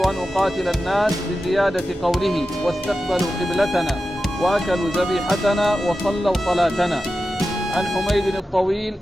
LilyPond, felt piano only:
\new Staff \with { instrumentName = "Felt piano" } { \time 6/8 \key cis \minor \tempo 4. = 57 <cis' e' a'>8 <cis' e' a'>8 <cis' e' a'>8 <cis' e' a'>8 <cis' e' a'>8 <cis' e' a'>8 | <bis dis' gis'>8 <bis dis' gis'>8 <bis dis' gis'>8 <bis dis' gis'>8 <bis dis' gis'>8 <bis dis' gis'>8 | <gis cis' dis' e'>8 <gis cis' dis' e'>8 <gis cis' dis' e'>8 <gis cis' dis' e'>8 <gis cis' dis' e'>8 <gis cis' dis' e'>8 | <a e' fis'>8 <a e' fis'>8 <a e' fis'>8 <a e' fis'>8 <a e' fis'>8 <a e' fis'>8 | }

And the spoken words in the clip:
أن أقاتل الناس بزيادة قوله واستقبلوا قبلتنا وأكلوا ذبيحتنا وصلوا صلاتنا. عن حميد الطويل